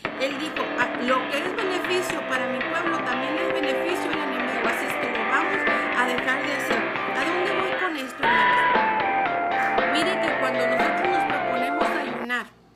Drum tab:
CC |----------------|----------------|----------------|------------x---|
RD |x-x-x-x-x-x-x-x-|x-x-x-x-x-x-x-x-|x-x-x-x-x-x-x-x-|x-x-x-x-x-x-----|
HH |----------------|----------------|----------------|----------------|
SD |----------------|----------------|---oo-------o---|----o-----------|
BD |o-----oo---o----|o-o---oo---o----|o-----oo---o----|o-o---oo---oo---|

CC |x---------------|----------------|
RD |----------------|----------------|
HH |--x-x-x-x-x-x-x-|x-x-x-x-x-x-x-x-|
SD |----o-------o---|----o-------o---|
BD |o-----o-o-----o-|o-----o-o-------|